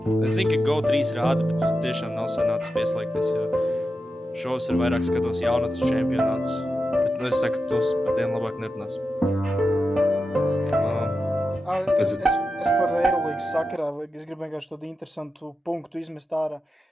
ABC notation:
X:1
M:6/8
L:1/8
Q:3/8=52
K:Am
V:1 name="Felt piano"
z A d c e2 | d c A c3 | z A d c e2 | d c A c3 |
z A d c e2 | z d g f g2 |]
V:2 name="Felt piano" clef=bass
A,,3 E,3- | E,6 | F,,3 C,3- | C,6 |
G,,3 D,3- | D,6 |]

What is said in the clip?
Es zinu, ka GO3 rāda, bet tas tiešām nav sanācis pieslēgties, jo šovs ir vairāk skatos jaunatnes čempionātus. Bet, nu, es saku, tos par tiem labāk nerunāsim. Ā, Es, es, es par Eirolandes sakarā, gribu vienkārši tādu interesantu punktu izmest ārā.